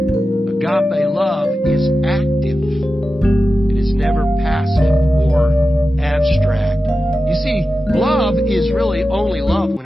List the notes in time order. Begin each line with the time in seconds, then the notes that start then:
Already playing: F3 G3 C4 D4 D#4 F4 C5
0.08 A#2
0.14 A#4
0.68 D5
1.44 C5
1.64 D2 D3 G#3 C4 F4
2.44 G4
2.63 G#4
2.83 C5
3.03 D5
3.21 G1 F3 G#3 B3 G4
4.03 F5
4.50 G2
4.75 C2 D#3 C4 D5 D#5
4.80 D3 A#4
5.30 D5
6.09 D5
6.31 G1
6.35 D#5
6.86 A#3 C5 F5
7.13 D#5
7.87 A#1 G#3 A#3
7.93 C#4 A#4 C5
8.48 A#4
8.70 C#5
9.47 D#2 G3 D#4 E4 C#5